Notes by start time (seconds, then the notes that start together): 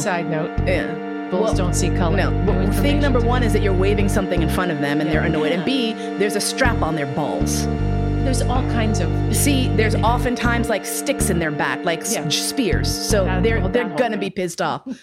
Already playing: G3 D4 A4 A#4 F5
0.58 F1
1.53 G1
2.47 G1
3.99 G1
4.37 C2
5.14 D2
6.65 F1
7.41 D2
7.79 G1
8.55 G1
10.07 G1
10.45 C2
11.20 D2
12.72 F1
13.10 A#1
13.48 F1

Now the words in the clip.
Side note: Yeah. Bulls Well, don't see color. No. Well, thing number one me. is that you're waving something in front of them and Yeah. they're annoyed. Yeah. And B, there's a strap on their balls. there's all kinds of. See, there's oftentimes like sticks in their back, like s- spears. So That- they're well, they're gonna thing. be pissed off.